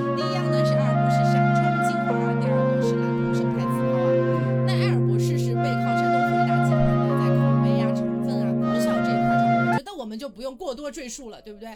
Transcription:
Already playing: C#3 G#3 A#3 F4 C#5
0.21 D#5
0.95 F5
2.10 A#4
2.45 C3 C5
2.82 A#4
3.58 C5
5.52 C#3 F5
5.62 G#3
6.71 D#5
7.09 C#5
8.61 C3 D#5
8.96 F5
9.72 A5

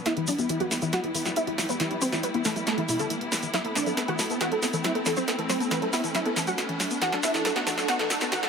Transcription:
Already playing: B3, riser
0.06 G3 B3 E4 E5, snare, closed hi-hat, shaker
0.17 E2 E3 E4, closed hi-hat
0.27 E2 F#3 D4 D5, open hi-hat, shaker
0.38 E2 B3 E4, closed hi-hat, shaker
0.49 E3 E4, closed hi-hat, shaker
0.60 E2 F#3 F#4 F#5, closed hi-hat
0.71 E2 B3 E4, snare, open hi-hat, shaker
0.82 E2 E3 E4, closed hi-hat, shaker
0.93 F#3 F#4 F#5, snare, closed hi-hat, shaker
1.04 E2 B3 E4, closed hi-hat
1.15 E2 E3 E4, open hi-hat, shaker
1.25 E2 F#3 E4, snare, closed hi-hat, shaker
1.36 B3 E4 E5, closed hi-hat, shaker
1.47 E2 E3 E4, closed hi-hat
1.58 E2 F#3 E4, snare, open hi-hat, shaker
1.69 E2 B3 B4, closed hi-hat, shaker
1.80 E3 E4, snare, closed hi-hat, shaker
1.91 E2 F#3 E4, closed hi-hat
2.02 E2 B3 C4 C5, open hi-hat, shaker
2.12 E2 E3 E4, snare, closed hi-hat, shaker
2.23 F#3 B3 B4, closed hi-hat, shaker
2.34 E2 B3 E4, closed hi-hat
2.45 E2 E3 A3 A4, snare, open hi-hat, shaker
2.56 E2 F#3 E4, closed hi-hat, shaker
2.67 A3 B3 A4, snare, closed hi-hat, shaker
2.78 E2 E3 E4, closed hi-hat
2.89 E2 B2 E4, open hi-hat, shaker
2.99 E2 D3 A3 A4, closed hi-hat, shaker
3.10 E3, closed hi-hat, shaker
3.21 E1 B3, closed hi-hat
3.32 E2 B3, snare, open hi-hat, shaker
3.43 E2 E3, closed hi-hat, shaker
3.54 F#3 A3 C4 E4 E5, snare, closed hi-hat, shaker
3.65 A1 B3 A4, closed hi-hat
3.75 A1 E3 D4 D5, snare, open hi-hat, shaker
3.86 A1 F#3 A4, closed hi-hat, shaker
3.97 B3 A4, snare, closed hi-hat, shaker
4.08 A1 E3 F#4 F#5, closed hi-hat
4.19 A1 F#3 A4, snare, open hi-hat, shaker
4.30 A1 B3 A4, closed hi-hat, shaker
4.41 E3 F#4 F#5, snare, closed hi-hat, shaker
4.52 A1 F#3 A4, closed hi-hat
4.62 A1 B3 A4, snare, open hi-hat, shaker
4.73 A1 E3 A4, closed hi-hat, shaker
4.84 F#3 E4 E5, snare, closed hi-hat, shaker
4.95 A1 B3 A4, closed hi-hat
5.06 A1 E3 A4, snare, open hi-hat, shaker
5.16 A1 F#3 C4 C5, closed hi-hat, shaker
5.28 B3 A4, snare, closed hi-hat, shaker
5.38 A1 E3 A4, closed hi-hat
5.49 A1 F#3 C4 C5, snare, open hi-hat, shaker
5.60 A1 B3 A4, closed hi-hat, shaker
5.71 E3 B3 B4, snare, closed hi-hat, shaker
5.82 A1 F#3 A4, closed hi-hat
5.93 A1 B3 E4 E5, snare, open hi-hat, shaker
6.04 A1 E3 A4, closed hi-hat, shaker
6.14 F#3 E4 E5, snare, closed hi-hat, shaker
6.25 A1 B3 A4, closed hi-hat
6.36 A1 E3 A4, snare, open hi-hat, shaker
6.47 A1 F#3 F#4 F#5, closed hi-hat, shaker
6.58 B3, snare, closed hi-hat, shaker
6.69 A1 E3, closed hi-hat
6.80 A1 F#3, snare, open hi-hat, shaker
6.91 A1 B3, closed hi-hat, shaker
7.02 E3 D4 F#4 F#5, snare, closed hi-hat, shaker
7.12 D2 F#3 A4, snare, closed hi-hat
7.23 D2 B3 E4 E5, snare, open hi-hat, shaker
7.34 D2 E3 A4, snare, closed hi-hat, shaker
7.45 F#3 A4, snare, closed hi-hat, shaker
7.56 D2 B3 F#4 F#5, snare, closed hi-hat
7.67 D2 E3 A4, snare, open hi-hat, shaker
7.78 D2 F#3 A4, snare, closed hi-hat, shaker
7.88 B3 F#4 F#5, snare, closed hi-hat, shaker
7.99 D2 E3 A4, snare, closed hi-hat
8.10 D2 F#3 A4, snare, open hi-hat, shaker
8.21 D2 B3 A4, snare, closed hi-hat, shaker
8.32 E3 F#4 F#5, snare, closed hi-hat, shaker
8.43 D2 F#3 A4, snare, closed hi-hat

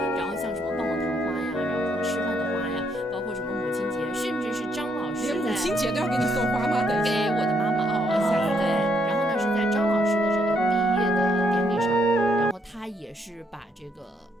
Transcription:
Already playing: D#2 C#4 F#4 A#4 G#5
0.30 E2 E5
0.69 B3 D#4 G#4
1.53 F#2 A#3 C#4 F#4 D#5
1.97 A#3 C#4 F#4
2.46 C#5
2.93 B2 B4
3.39 B3 D#4 F#4
4.30 B2
4.75 B3 D#4 F#4
5.66 B2 A3 D#4 D#5
5.70 D#5
6.08 F#4 F#5
6.87 D#3 G#4 G#5
7.28 F#4 F#5
8.08 E3 G#3 E4 E5
8.47 C#4 C#5
9.34 G#3 B3 B4 E5
9.78 E4 E5
9.98 D#5
10.56 F#3 A#3 F#4 C#5 F#5
10.97 G#4 G#5
11.77 A#2 A#3 A#4 C#5 A#5
12.17 G#4 G#5

